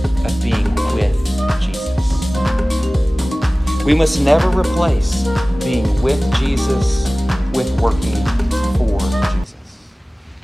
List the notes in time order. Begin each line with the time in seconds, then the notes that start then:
Already playing: C2 G3 C4 D#4
0.04 C4 D#5, kick, cross-stick, tambourine
0.17 C4, closed hi-hat, tambourine, muted conga
0.28 C2, open hi-hat, tambourine, high conga
0.41 G3, closed hi-hat, tambourine, muted conga
0.53 A#3, kick, clap, tambourine
0.65 C2, cross-stick, closed hi-hat, muted conga
0.77 D#4 C5, cross-stick, open hi-hat, tambourine
0.89 G4, closed hi-hat, tambourine, muted conga
1.01 C2 A#4, kick, tambourine
1.14 closed hi-hat
1.25 G3, open hi-hat, tambourine, muted conga
1.38 G3 D#5, closed hi-hat, tambourine
1.50 A#1, kick, clap, open hi-hat, tambourine, muted conga
1.62 C4, high conga
1.74 C5, open hi-hat, tambourine, muted conga, high conga
1.86 C2, closed hi-hat, tambourine
1.98 C4, kick, tambourine
2.10 C4, closed hi-hat, tambourine, muted conga, low conga
2.22 C2, open hi-hat, tambourine, high conga
2.34 G3 C5, closed hi-hat, tambourine, muted conga, high conga, low conga
2.46 A#3, kick, clap, tambourine
2.58 C2, cross-stick, closed hi-hat, muted conga
2.70 D#4, open hi-hat, tambourine
2.83 G4, closed hi-hat, tambourine, muted conga
2.94 C2 A#4, kick, tambourine
3.07 closed hi-hat
3.18 C4, open hi-hat, tambourine, muted conga, high conga, low conga
3.31 D#4, closed hi-hat, tambourine
3.42 C2, kick, clap, tambourine, muted conga, high conga
3.55 C4
3.66 D#4, open hi-hat, tambourine, muted conga
3.80 G1 D#4, closed hi-hat, tambourine
3.91 C4 A#4, kick, cross-stick, tambourine
4.04 C4, closed hi-hat, tambourine, muted conga
4.15 C2, open hi-hat, tambourine, high conga
4.28 G3, closed hi-hat, tambourine, muted conga
4.40 A#3, kick, clap, tambourine
4.52 C2, cross-stick, closed hi-hat, muted conga
4.63 D#4 C5, cross-stick, open hi-hat, tambourine
4.76 G3, closed hi-hat, tambourine, muted conga
4.88 C2 A#4, kick, tambourine
5.01 closed hi-hat
5.12 G3, open hi-hat, tambourine, muted conga
5.25 G3 A#4, closed hi-hat, tambourine
5.36 A#1, kick, clap, open hi-hat, tambourine, muted conga
5.49 C4, high conga
5.60 C5, open hi-hat, tambourine, muted conga, high conga
5.73 C2, closed hi-hat, tambourine
5.85 C4, kick, tambourine
5.97 C4, closed hi-hat, tambourine, muted conga, low conga
6.08 C2, open hi-hat, tambourine, high conga
6.22 G3, closed hi-hat, tambourine, muted conga, high conga
6.33 A#3, kick, clap, tambourine
6.45 C2, cross-stick, closed hi-hat, muted conga
6.57 D#4 G4, open hi-hat, tambourine
6.70 G3, closed hi-hat, tambourine, muted conga
6.81 C2 A#4, kick, tambourine
6.94 closed hi-hat
7.05 G3, open hi-hat, tambourine, muted conga, high conga, low conga
7.18 G3, closed hi-hat, tambourine
7.29 A#1, kick, clap, tambourine, muted conga, high conga
7.42 C4
7.54 C5, open hi-hat, tambourine, muted conga
7.67 C2, closed hi-hat, tambourine
7.78 C4 A5, kick, cross-stick, tambourine
7.91 C4, closed hi-hat, tambourine, muted conga
8.02 C2, open hi-hat, tambourine, high conga
8.15 G3, closed hi-hat, tambourine, muted conga
8.27 A#3, kick, clap, tambourine
8.39 C2, cross-stick, closed hi-hat, muted conga
8.51 D#4 C5, open hi-hat, tambourine
8.63 G3, closed hi-hat, tambourine, muted conga
8.75 C2 A#4, kick, tambourine
8.88 closed hi-hat
8.99 G3, open hi-hat, tambourine, muted conga
9.11 G3 D#5, closed hi-hat, tambourine
9.23 A#1, kick, clap, open hi-hat, tambourine, muted conga
9.36 C4, high conga